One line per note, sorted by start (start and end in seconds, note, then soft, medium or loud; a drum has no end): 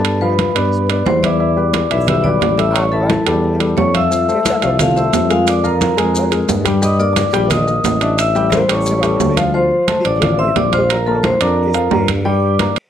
0.00 0.50 G2 medium
0.00 0.15 B3 medium
0.00 0.19 A4 medium
0.00 0.15 B4 medium
0.00 0.16 D5 medium
0.00 0.19 A5 medium
0.04 high conga soft
0.04 high timbale medium
0.21 0.49 F3 medium
0.21 0.49 F4 medium
0.21 1.02 B4 medium
0.21 0.50 F5 medium
0.21 1.02 B5 medium
0.21 high conga soft
0.39 high conga medium
0.39 high timbale medium
0.39 low timbale medium
0.55 1.02 G2 medium
0.55 0.83 B3 medium
0.55 0.83 B4 medium
0.55 0.83 D5 medium
0.55 high conga soft
0.55 high timbale medium
0.73 high conga soft
0.89 1.17 B3 medium
0.89 1.17 B4 medium
0.89 1.17 D5 medium
0.89 high conga soft
0.89 high timbale medium
1.06 1.85 E2 medium
1.06 1.13 C5 medium
1.06 1.14 C6 medium
1.06 high conga medium
1.06 low timbale medium
1.23 1.37 E3 medium
1.23 1.37 E4 medium
1.23 2.10 D5 medium
1.23 1.37 E5 medium
1.23 2.04 D6 medium
1.23 high conga medium
1.23 high timbale medium
1.40 1.54 E3 medium
1.40 1.54 E4 medium
1.40 1.54 E5 medium
1.40 high conga soft
1.57 1.85 G3 medium
1.57 1.85 G4 medium
1.57 1.85 B4 medium
1.57 high conga soft
1.74 high conga loud
1.74 high timbale medium
1.74 low timbale medium
1.91 2.38 B1 medium
1.91 2.05 E3 medium
1.91 2.05 E4 medium
1.91 2.05 E5 medium
1.91 high conga soft
1.91 high timbale medium
2.07 2.22 G3 medium
2.07 2.22 G4 medium
2.07 2.22 B4 medium
2.07 2.23 E5 loud
2.07 2.24 E6 medium
2.07 high conga soft
2.07 low conga medium
2.07 high timbale medium
2.24 2.52 G3 medium
2.24 2.53 G4 medium
2.24 2.53 B4 medium
2.24 2.56 D5 loud
2.24 2.56 D6 medium
2.24 high conga soft
2.24 low conga medium
2.41 3.21 A1 medium
2.41 high conga medium
2.41 high timbale medium
2.41 low timbale medium
2.58 2.86 G3 medium
2.58 2.87 G4 medium
2.58 2.87 A4 medium
2.58 2.70 E5 medium
2.58 2.71 E6 medium
2.58 high timbale medium
2.71 2.82 C#5 medium
2.71 2.75 D5 medium
2.75 2.83 C#6 medium
2.75 high conga soft
2.75 high timbale medium
2.92 3.20 E3 medium
2.92 3.20 E4 medium
2.92 3.56 A4 medium
2.92 3.20 E5 medium
2.92 3.57 A5 medium
2.92 high conga soft
3.10 high conga loud
3.10 high timbale medium
3.10 low timbale medium
3.26 3.74 E2 medium
3.26 3.54 G3 medium
3.26 3.54 G4 medium
3.26 3.55 A4 medium
3.26 high conga soft
3.26 high timbale medium
3.44 high conga soft
3.60 3.88 G3 medium
3.60 3.88 G4 medium
3.60 3.88 A4 medium
3.60 high conga soft
3.60 high timbale medium
3.77 4.30 F2 medium
3.77 3.93 C#5 loud
3.77 3.94 C#6 medium
3.77 high conga medium
3.77 low timbale medium
3.94 4.08 F3 medium
3.94 4.08 F4 medium
3.94 4.82 E5 loud
3.94 4.08 F5 medium
3.94 4.76 E6 medium
3.94 high conga medium
3.94 high timbale medium
4.11 4.25 F3 medium
4.11 4.25 F4 medium
4.11 4.26 F5 medium
4.11 high conga soft
4.11 maracas medium
4.28 4.56 A3 medium
4.28 4.56 A4 medium
4.28 4.57 C5 medium
4.28 high conga soft
4.28 maracas soft
4.45 high conga loud
4.45 high timbale medium
4.45 low timbale medium
4.45 maracas medium
4.62 5.10 C2 medium
4.62 4.76 F3 medium
4.62 4.76 F4 medium
4.62 4.76 F5 medium
4.62 high conga soft
4.62 high timbale medium
4.62 maracas soft
4.79 4.93 A3 medium
4.79 4.88 F4 medium
4.79 4.93 A4 medium
4.79 4.93 C5 medium
4.79 4.87 F5 loud
4.79 high conga soft
4.79 low conga medium
4.79 high timbale medium
4.79 maracas medium
4.96 5.24 A3 medium
4.96 5.24 A4 medium
4.96 5.24 C5 medium
4.96 5.28 E5 loud
4.96 5.28 E6 medium
4.96 high conga soft
4.96 maracas soft
5.13 5.92 F2 medium
5.13 high conga medium
5.13 high timbale medium
5.13 low timbale medium
5.13 maracas medium
5.30 5.58 G#3 medium
5.30 5.46 F4 medium
5.30 5.58 G#4 medium
5.30 5.58 A#4 medium
5.30 5.46 F5 medium
5.30 high timbale medium
5.30 maracas soft
5.47 5.55 D5 medium
5.47 5.55 D6 medium
5.47 high conga soft
5.47 high timbale medium
5.47 maracas medium
5.64 5.91 F3 medium
5.64 5.92 F4 medium
5.64 6.28 A#4 medium
5.64 5.92 F5 medium
5.64 6.28 A#5 medium
5.64 high conga soft
5.64 maracas soft
5.81 high conga loud
5.81 high timbale medium
5.81 low timbale medium
5.81 maracas medium
5.97 6.45 F2 medium
5.97 6.25 G#3 medium
5.97 6.26 G#4 medium
5.97 6.26 A#4 medium
5.97 high conga soft
5.97 high timbale medium
5.97 maracas soft
6.15 high conga soft
6.15 maracas medium
6.31 6.59 G#3 medium
6.31 6.59 G#4 medium
6.31 6.60 A#4 medium
6.31 high conga soft
6.31 high timbale medium
6.31 maracas soft
6.48 7.28 G2 medium
6.48 high conga medium
6.48 low timbale medium
6.48 maracas medium
6.65 6.79 G3 medium
6.65 6.79 G4 medium
6.65 6.79 G5 medium
6.65 high conga medium
6.65 high timbale medium
6.65 maracas soft
6.82 6.96 G3 medium
6.82 6.96 G4 medium
6.82 6.98 D#5 medium
6.82 6.96 G5 medium
6.82 6.99 D#6 medium
6.82 high conga soft
6.82 maracas medium
6.99 7.27 A#3 medium
6.99 7.27 A#4 medium
6.99 7.27 D5 medium
6.99 7.47 D5 medium
6.99 7.47 D6 medium
6.99 high conga soft
6.99 maracas soft
7.16 high conga loud
7.16 high timbale loud
7.16 low timbale medium
7.16 maracas medium
7.33 7.81 A#1 medium
7.33 7.47 G3 medium
7.33 7.47 G4 loud
7.33 7.47 G5 medium
7.33 high conga soft
7.33 high timbale medium
7.33 maracas soft
7.50 7.64 A#3 medium
7.50 7.64 A#4 medium
7.50 7.64 D5 medium
7.50 8.20 D#5 medium
7.50 8.14 D#6 medium
7.50 high conga soft
7.50 low conga medium
7.50 high timbale loud
7.50 maracas medium
7.67 7.95 A#3 medium
7.67 7.95 A#4 medium
7.67 7.95 D#5 medium
7.67 high conga soft
7.67 maracas soft
7.84 8.63 A1 medium
7.84 high conga medium
7.84 high timbale medium
7.84 low timbale medium
7.84 maracas medium
8.01 8.29 D4 medium
8.01 8.29 D5 medium
8.01 8.29 E5 medium
8.01 high timbale medium
8.01 maracas soft
8.18 8.53 E5 loud
8.18 8.50 E6 medium
8.18 high conga soft
8.18 high timbale loud
8.18 maracas medium
8.35 8.63 G3 medium
8.35 8.63 G4 medium
8.35 8.63 G5 medium
8.35 high conga soft
8.35 maracas soft
8.52 8.68 C5 medium
8.52 8.68 C6 medium
8.52 high conga loud
8.52 high timbale medium
8.52 low timbale medium
8.52 maracas medium
8.68 9.16 A1 medium
8.68 8.97 G3 medium
8.68 8.97 G4 medium
8.68 8.97 A4 medium
8.68 9.33 C#5 medium
8.68 9.34 C#6 medium
8.68 high conga soft
8.68 high timbale loud
8.68 maracas soft
8.86 high conga soft
8.86 maracas medium
9.03 9.31 G3 medium
9.03 9.31 G4 medium
9.03 9.31 A4 medium
9.03 high conga soft
9.03 high timbale medium
9.03 maracas soft
9.20 9.72 D2 medium
9.20 high conga medium
9.20 low timbale medium
9.20 maracas medium
9.37 9.51 F3 medium
9.37 9.51 F4 medium
9.37 9.51 F5 medium
9.37 high conga medium
9.37 high timbale medium
9.37 maracas soft
9.54 9.82 F3 medium
9.54 9.82 F4 medium
9.54 10.06 C5 medium
9.54 9.82 F5 medium
9.54 10.02 C6 medium
9.54 high conga soft
9.71 high conga soft
9.87 10.15 A3 medium
9.87 10.16 A4 medium
9.87 10.16 A5 medium
9.87 high conga medium
9.87 high timbale medium
9.87 low timbale medium
10.05 10.52 A1 medium
10.05 10.36 D5 loud
10.05 10.37 D6 medium
10.05 high conga soft
10.05 high timbale medium
10.22 10.36 F3 medium
10.22 10.36 F4 medium
10.22 10.36 F5 medium
10.22 high conga soft
10.22 low conga medium
10.22 high timbale medium
10.38 10.66 C4 medium
10.38 10.66 C5 medium
10.38 10.55 E5 loud
10.38 10.67 C6 medium
10.38 10.55 E6 medium
10.38 high conga soft
10.56 11.35 A#1 medium
10.56 10.73 D5 loud
10.56 10.72 D6 medium
10.56 high conga medium
10.56 high timbale medium
10.56 low timbale medium
10.72 11.00 F4 medium
10.72 10.88 C5 medium
10.72 11.00 F5 medium
10.72 10.89 C6 medium
10.72 11.01 F6 medium
10.72 high conga medium
10.72 high timbale medium
10.89 11.07 A#4 medium
10.89 11.06 A#5 medium
10.89 high conga soft
10.89 high timbale loud
11.06 11.35 A#3 medium
11.06 11.22 A4 medium
11.06 11.35 A#4 medium
11.06 11.23 A5 medium
11.06 11.35 A#5 medium
11.06 high conga soft
11.23 11.31 C5 medium
11.23 11.32 C6 medium
11.23 high conga loud
11.23 high timbale medium
11.23 low timbale medium
11.40 11.88 F2 medium
11.40 11.68 D4 medium
11.40 12.05 A#4 medium
11.40 11.68 D5 medium
11.40 12.05 A#5 medium
11.40 11.69 D6 medium
11.40 high conga soft
11.40 high timbale medium
11.58 high conga soft
11.74 11.88 F3 medium
11.74 11.89 F4 medium
11.74 11.89 F5 medium
11.74 high conga soft
11.74 high timbale medium
11.91 12.70 G2 medium
11.91 12.19 A#3 medium
11.91 12.19 A#4 medium
11.91 12.20 A#5 medium
11.91 high conga medium
11.91 low timbale medium
12.08 high conga medium
12.08 high timbale medium
12.25 12.53 G3 medium
12.25 12.53 G4 medium
12.25 12.73 D5 medium
12.25 12.53 G5 medium
12.25 12.73 D6 medium
12.25 high conga soft
12.42 high conga soft
12.59 12.78 A#3 medium
12.59 12.78 A#4 medium
12.59 12.78 A#5 medium
12.59 high conga medium
12.59 high timbale medium
12.59 low timbale medium